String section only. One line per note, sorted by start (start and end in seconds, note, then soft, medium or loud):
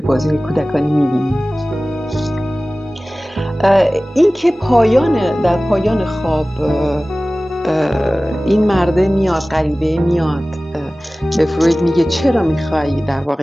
0.05 9.94 G#4 medium
0.05 3.34 F#5 soft
0.05 9.93 G#5 soft
0.05 3.34 D#6 medium
3.37 6.65 B4 soft
3.37 9.94 E6 medium
6.68 9.94 C#5 soft
9.96 13.27 G4 medium
9.96 13.27 D#5 soft
9.96 13.27 A#5 soft
9.96 13.27 D#6 medium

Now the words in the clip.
بازی کودکانی می‌بینیم. این که پایان در پایان خواب این مرده میاد غریبه میاد به فروید میگه چرا می‌خوای در واقع